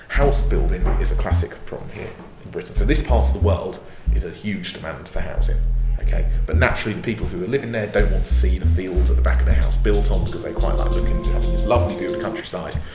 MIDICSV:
0, 0, Header, 1, 4, 480
1, 0, Start_track
1, 0, Tempo, 652174
1, 1310, Time_signature, 4, 2, 24, 8
1, 9143, End_track
2, 0, Start_track
2, 0, Title_t, "Ambient pad"
2, 0, Program_c, 0, 92
2, 7069, Note_on_c, 0, 64, 71
2, 7069, Note_on_c, 0, 65, 71
2, 7069, Note_on_c, 0, 72, 82
2, 7074, Note_on_c, 0, 57, 75
2, 8970, Note_off_c, 0, 72, 0
2, 8982, Note_on_c, 0, 74, 89
2, 9143, Note_off_c, 0, 57, 0
2, 9143, Note_off_c, 0, 64, 0
2, 9143, Note_off_c, 0, 65, 0
2, 9143, Note_off_c, 0, 74, 0
2, 9143, End_track
3, 0, Start_track
3, 0, Title_t, "Analog synth bass"
3, 0, Program_c, 1, 38
3, 107, Note_on_c, 1, 29, 86
3, 537, Note_off_c, 1, 29, 0
3, 588, Note_on_c, 1, 29, 73
3, 898, Note_off_c, 1, 29, 0
3, 961, Note_on_c, 1, 41, 85
3, 1036, Note_off_c, 1, 41, 0
3, 2030, Note_on_c, 1, 29, 83
3, 2205, Note_off_c, 1, 29, 0
3, 2269, Note_on_c, 1, 36, 74
3, 2445, Note_off_c, 1, 36, 0
3, 2507, Note_on_c, 1, 41, 79
3, 2602, Note_off_c, 1, 41, 0
3, 2989, Note_on_c, 1, 33, 83
3, 3083, Note_off_c, 1, 33, 0
3, 3948, Note_on_c, 1, 28, 84
3, 4377, Note_off_c, 1, 28, 0
3, 4428, Note_on_c, 1, 28, 73
3, 4738, Note_off_c, 1, 28, 0
3, 4803, Note_on_c, 1, 40, 77
3, 4877, Note_off_c, 1, 40, 0
3, 5870, Note_on_c, 1, 28, 86
3, 6045, Note_off_c, 1, 28, 0
3, 6108, Note_on_c, 1, 35, 69
3, 6284, Note_off_c, 1, 35, 0
3, 6353, Note_on_c, 1, 40, 77
3, 6445, Note_off_c, 1, 40, 0
3, 6591, Note_on_c, 1, 35, 80
3, 7069, Note_on_c, 1, 29, 85
3, 7081, Note_off_c, 1, 35, 0
3, 7498, Note_off_c, 1, 29, 0
3, 7784, Note_on_c, 1, 29, 90
3, 8215, Note_off_c, 1, 29, 0
3, 8270, Note_on_c, 1, 29, 76
3, 8578, Note_off_c, 1, 29, 0
3, 8645, Note_on_c, 1, 41, 84
3, 8718, Note_off_c, 1, 41, 0
3, 9143, End_track
4, 0, Start_track
4, 0, Title_t, "Drums"
4, 7076, Note_on_c, 9, 82, 34
4, 7150, Note_off_c, 9, 82, 0
4, 7315, Note_on_c, 9, 82, 74
4, 7388, Note_off_c, 9, 82, 0
4, 7452, Note_on_c, 9, 82, 46
4, 7525, Note_off_c, 9, 82, 0
4, 7554, Note_on_c, 9, 82, 45
4, 7628, Note_off_c, 9, 82, 0
4, 7806, Note_on_c, 9, 82, 73
4, 7880, Note_off_c, 9, 82, 0
4, 7929, Note_on_c, 9, 82, 48
4, 8003, Note_off_c, 9, 82, 0
4, 8034, Note_on_c, 9, 82, 46
4, 8108, Note_off_c, 9, 82, 0
4, 8272, Note_on_c, 9, 82, 73
4, 8345, Note_off_c, 9, 82, 0
4, 8406, Note_on_c, 9, 82, 47
4, 8480, Note_off_c, 9, 82, 0
4, 8518, Note_on_c, 9, 82, 43
4, 8591, Note_off_c, 9, 82, 0
4, 8754, Note_on_c, 9, 82, 73
4, 8828, Note_off_c, 9, 82, 0
4, 8889, Note_on_c, 9, 82, 48
4, 8962, Note_off_c, 9, 82, 0
4, 8997, Note_on_c, 9, 82, 34
4, 9070, Note_off_c, 9, 82, 0
4, 9143, End_track
0, 0, End_of_file